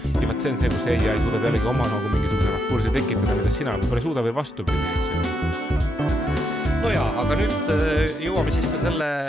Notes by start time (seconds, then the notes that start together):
Already playing: D3 A3 B3 F#4
0.04 C#2, closed hi-hat
0.14 D2 D3 F#3 C4 E4, kick, closed hi-hat
0.21 G3
0.43 closed hi-hat
0.60 E2 E4 G4 C5 D5, kick, closed hi-hat
0.71 E2 D3 G3 C4 E4 G4, snare, clap, closed hi-hat
0.89 E2
0.99 D3 G3 C4 E4 F#4 G4 C5 D5, kick, closed hi-hat
1.18 D2, kick, closed hi-hat
1.28 D3, closed hi-hat
1.45 D3 E4 G4 C5 D5
1.56 G4, kick, snare, closed hi-hat
1.74 D2, closed hi-hat
1.84 snare, clap, closed hi-hat
2.13 D2 A4, kick, open hi-hat
2.31 F#1, closed hi-hat
2.41 G1 A3 B3 F#4 G4, kick, closed hi-hat
2.69 G1, closed hi-hat
2.87 F#4 G4 A4 B4, kick, closed hi-hat
2.97 G2 F#3 A3 B3 G4, snare, clap, closed hi-hat
3.16 G2
3.26 A3 B3 F#4 G4 A4 B4, kick, open hi-hat
3.44 A1, kick, closed hi-hat
3.55 closed hi-hat
3.72 B1 F#4 G4 A4 B4
3.82 B1, kick, snare, closed hi-hat
4.01 closed hi-hat
4.67 D2 D3 A3 C4 F#4 A4, kick, closed hi-hat, crash, tambourine
4.96 kick, closed hi-hat
5.13 E2 D4 F#4 A4 C5, closed hi-hat
5.24 E2 F#4, snare, clap, closed hi-hat, tambourine
5.42 E2
5.52 D4 F#4 A4 C5, open hi-hat, tambourine
5.70 D2, kick, closed hi-hat
5.77 D#4, kick
5.81 D3 E4, closed hi-hat, tambourine
5.98 D3 D4 F#4 A4 C5
6.08 D3 A3 C4 F#4, kick, closed hi-hat, tambourine
6.27 D2 F#4, closed hi-hat
6.37 D3 A3 C4 F#4, snare, clap, closed hi-hat, tambourine
6.65 D2 E4, kick, closed hi-hat, tambourine
6.83 F#1, closed hi-hat
6.94 G1 D3 G3 A#3 D4 E4, closed hi-hat, tambourine
7.01 B3
7.22 G1, closed hi-hat
7.40 D4 E4 G4 B4, kick, closed hi-hat
7.50 G2, snare, clap, closed hi-hat, tambourine
7.69 G2
7.78 D4 E4 G4 B4, kick, open hi-hat, tambourine
7.96 G1, kick, closed hi-hat
8.07 closed hi-hat, tambourine
8.25 A1 D4 E4 G4 B4
8.35 A1 D3 G3 B3 E4, closed hi-hat, tambourine
8.53 kick, closed hi-hat
8.64 B1 D3 G3 B3 D#4, snare, clap, closed hi-hat, tambourine
8.71 E4
8.82 B1
8.92 closed hi-hat, tambourine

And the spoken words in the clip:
ja vot see on see, kus ai suudab jällegi oma nagu mingisuguse rakursi tekitada, mida sina võib-olla ei suuda või vastupidi, eks ju no jaa, aga nüüd äh, jõuame siis ka selle